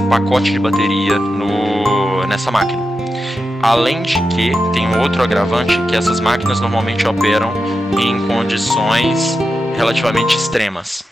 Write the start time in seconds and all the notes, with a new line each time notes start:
Already playing: G2 A#5
0.00 A#3
0.37 D4
0.73 A#3 C6
1.10 G4 D6
1.48 A#3
1.85 C3 C6
2.23 C4
2.61 F4 G5
2.99 C4
3.37 C3
3.76 E4
4.15 F2 F3 C4 A4 A5
4.53 A3 C6
4.92 C4 F6
5.30 A3
5.68 F4 F6
6.05 A3 E6
6.42 G2 G3 D4 A#4 D6
6.80 A#3
7.17 D4 C6
7.55 A#3
7.93 G4
7.97 D6
8.29 A#3
8.66 C3 E3 C4
8.70 A#5
9.04 E4
9.40 G4
9.77 E4
10.15 A#4 C6